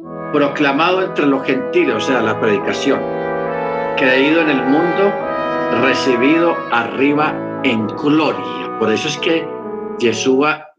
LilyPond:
<<
  \new Staff \with { instrumentName = "Trumpet section" } { \time 3/4 \key e \major \tempo 4 = 69 cis''4 b'4 gis'4 | g'4 a'8. bes'16 g'4 | dis''4 cis''16 dis''16 cis''16 b'16 a'8. gis'16 | fis'2 r4 | }
  \new Staff \with { instrumentName = "Flugelhorn" } { \time 3/4 \key e \major b4 b4 b4 | cis'2 cis'4 | e'4. r8 e'4 | b2~ b8 r8 | }
  \new Staff \with { instrumentName = "Euphonium" } { \time 3/4 \key e \major gis4 gis4 gis4 | bes2 bes4 | b4. r8 cis'4 | b2 a8 r8 | }
  \new Staff \with { instrumentName = "Trombone" } { \clef bass \time 3/4 \key e \major e4 e4 e4 | e2 e4 | e4. r8 e4 | dis4 b8 a8 gis8 fis8 | }
  \new Staff \with { instrumentName = "Tuba" } { \clef bass \time 3/4 \key e \major e,2.~ | e,2. | gis,,4. r8 a,,4 | b,,2~ b,,8 r8 | }
>>